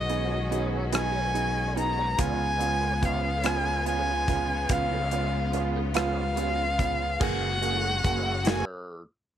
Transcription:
Already playing: B1 D#3 F#3 G#3 B3 C#4 F#4 G#4 D#5
0.09 B3 D#4 G#4, closed hi-hat
0.30 G#4
0.51 B3 D#4 G#4, closed hi-hat
0.72 B3
0.92 F#3 B3 D#4 G#4 G#5, cross-stick, closed hi-hat
1.14 B3
1.34 B3 D#4 G#4, closed hi-hat
1.56 G#4
1.76 B3 D#4 G#4 A#5, closed hi-hat
1.97 B3
2.18 C#2 C#3 F3 B3 C#4 F4 G#5, kick, closed hi-hat
2.40 B3
2.60 B3 C#4 F4, closed hi-hat
2.81 G#4
3.01 B3 C#4 F4 F5, kick, closed hi-hat
3.24 B3
3.44 F3 B3 C#4 F4 G#5, cross-stick, closed hi-hat
3.66 B3
3.85 B3 C#4 F4 G#5, closed hi-hat
4.07 G#4
4.28 B3 C#4 F4, kick, closed hi-hat
4.49 B3
4.69 C#2 F3 B3 C#4 F4 F5, kick, closed hi-hat
4.90 B3
5.11 B3 C#4 F4, closed hi-hat
5.33 G#4
5.53 B3 C#4 F4, closed hi-hat
5.75 B3
5.94 F3 B3 C#4 F4 F5, cross-stick, closed hi-hat
6.17 B3
6.37 B3 C#4 F4, closed hi-hat
6.58 G#4
6.78 B3 C#4 F4, kick, closed hi-hat
7.00 B3
7.20 F#1 C#3 F#3 G#3 A#3 F#4 G#4 F#5, kick, crash
7.62 A#3 C#4 F#4 G#4, closed hi-hat
8.04 F#1 A#3 F#4 G#4, kick, closed hi-hat
8.45 A#3 F#4 G#4 G#5, snare, closed hi-hat

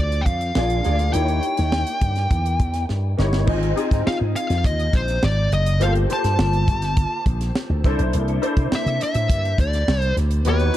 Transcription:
Already playing: D2 C4 D4 F4 A4 D5
0.12 closed hi-hat
0.21 G5
0.26 F2 F5, kick, closed hi-hat
0.41 closed hi-hat
0.55 A#1 A#3 D4 F4 G#4 D5, snare
0.70 closed hi-hat
0.84 D2 A#3 D4 F4 G#4 D5, snare, closed hi-hat
0.99 closed hi-hat
1.13 D#2 A#3 D#4 E4 G4 C#5 G5, closed hi-hat
1.28 closed hi-hat
1.43 closed hi-hat
1.57 D#2, snare, closed hi-hat
1.72 snare
1.87 closed hi-hat
2.01 G2, kick, closed hi-hat
2.16 snare, closed hi-hat
2.31 E2, kick, closed hi-hat
2.46 closed hi-hat
2.60 E2, kick, closed hi-hat
2.74 snare, closed hi-hat
2.89 G2, snare
3.17 G1 A#3 D#4 E4 G4 C#5, snare
3.33 snare
3.46 G#1 C4 D#4 F4 G#4 D#5, kick, crash
3.63 closed hi-hat
3.75 C4 D#4 F4 G#4 D#5, closed hi-hat
3.91 G#2, kick, snare, closed hi-hat
4.07 F5, muted slap bass stroke, snare
4.21 G#2
4.36 F5, closed hi-hat
4.50 F2, snare, closed hi-hat
4.64 D#2 D#5, kick, closed hi-hat
4.80 closed hi-hat
4.93 A#1 C5, kick, closed hi-hat
5.08 snare, closed hi-hat
5.23 G#1 D5, snare
5.52 F#1 D#5, closed hi-hat
5.66 closed hi-hat
5.80 G1 A#3 F4 G4 A4 C5 F5, closed hi-hat
5.95 closed hi-hat
6.09 A#3 F4 G4 A4 C5 A5, closed hi-hat
6.24 G2, snare, closed hi-hat
6.39 G1, snare
6.53 closed hi-hat
6.68 G1, kick, closed hi-hat
6.82 snare, closed hi-hat
6.97 kick, closed hi-hat
7.26 A#1, kick, closed hi-hat
7.41 snare, closed hi-hat
7.55 snare
7.70 D2
7.84 C2 A#3 D4 E4 A4 C5, kick, snare, closed hi-hat
7.99 B1, closed hi-hat
8.13 C2, closed hi-hat
8.28 closed hi-hat
8.41 A#3 D4 E4 A4 C5, closed hi-hat
8.57 C3, kick, closed hi-hat
8.72 E5, muted slap bass stroke, snare
8.86 C3, closed hi-hat
9.01 E5, closed hi-hat
9.14 A2, closed hi-hat
9.30 G2, kick, closed hi-hat
9.45 closed hi-hat
9.58 D2 D5, kick, closed hi-hat
9.73 snare, closed hi-hat
9.88 C2, snare
10.01 C5, closed hi-hat
10.17 D2, snare, closed hi-hat
10.31 closed hi-hat
10.45 D#2 B3 D#4 F#4 G4 B4 C#5, closed hi-hat
10.59 closed hi-hat

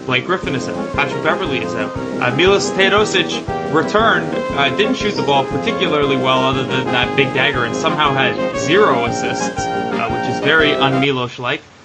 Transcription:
Already playing: C2 G#4
0.09 F3 G#3 A#3 C4
0.24 F3 G#3 C4 D#4 C5 C6
0.41 F2 G#4, concert bass drum, snare, crash
0.58 F3 G#3 C4 D#4
0.75 F3 G#3 C4 F4 C#5 C#6
0.93 C2 F4 G#4 C5 C6, concert bass drum, snare
1.10 F3 G#3 C4 C#4 A#4 A#5
1.27 F3 G#3 C4 G#4 G#5
1.44 F2 F4, concert bass drum, snare
1.59 F3 G#3 C4 D#4 C5 C6, snare
1.78 F3 G#3 C4 C#4, snare
1.95 C2 C4 C#4 A#4 A#5, concert bass drum, snare
2.12 F3 G#3 C4
2.28 F3 G#3 C4 G#4 G#5
2.45 E2 A#3 G4 G5, concert bass drum, snare, crash
2.63 G3 A#3 C4 G#4 G#5
2.80 G3 A#3 C4 G4 G5
2.97 E2 E4, concert bass drum, snare
3.14 G3 A#3 C4
3.30 G3 A#3 C4 G#4 G#5
3.47 E2 A#3 G4 G5, concert bass drum, snare
3.64 G3 A#3 C4, snare
3.80 G3 A#3 C4 E4 E5, snare
3.98 E2 A#3 G4 G5, concert bass drum, snare
4.14 G3 A#3 C4
4.30 G3 A#3 C4 E4 C5 C6
4.49 F2 G#4, concert bass drum, snare, crash
4.66 F3 G#3 C4 G4
4.82 F3 G#3 C4 F4 C#5 C#6
4.99 C2 F4 G#4 C5 C6, concert bass drum, snare
5.15 F3 G#3 C4 C#4 A#4 A#5
5.33 F3 G#3 C4 G#4 G#5
5.51 F2 F4, concert bass drum, snare
5.67 F3 G#3 C4 F4 G#4 C#5 C#6, snare
5.83 F3 G#3 C4 G4, snare
6.00 C2 F4 C5 C6, concert bass drum, snare
6.18 F3 G#3 C4
6.34 F3 G#3 C4 C#4 A#4 A#5
6.51 G#1 C4 G#4 G#5, concert bass drum, snare, crash
6.68 F3 G#3 C4 C#4 A#4 A#5
6.85 F3 G#3 C4 G#4 G#5
7.03 G#1, concert bass drum, snare
7.21 F3 G#3 C4
7.36 F3 G#3 C4 C#4 A#4 A#5
7.52 G#1 C4 F4 G#4 G#5, concert bass drum, snare
7.71 F3 G#3 C4
7.86 F3 G#3 C4 F4 F5
8.03 G#1 C4 G#4 G#5, concert bass drum, snare
8.21 F3 G#3 C4
8.37 F3 G#3 C4 D#4 C5 C6
8.54 A#1 C#4 G4 C#5 C#6, concert bass drum, snare, crash
8.73 G3 C#4
8.89 G3 A#3 C#4 G#4 F5 F6
9.05 A#1 A#4 G5 G6, concert bass drum, snare
9.24 G3 C#4
9.38 G3 A#3 C#4 C5 G#5 G#6
9.56 A#1 A#3 A#4 G5 G6, concert bass drum, snare
9.74 G3 C#4, snare
9.90 G3 A#3 C#4 G#4 F5 F6, snare
10.08 A#1 A#4 G5 G6, concert bass drum, snare
10.25 G3 C#4
10.42 G3 A#3 C#4 G4 D#5 D#6
10.57 C2 G4 E5 E6, concert bass drum, snare, crash
10.76 G3 C4 E4
10.92 E3 G3 C4 E4 G#4 F5 F6

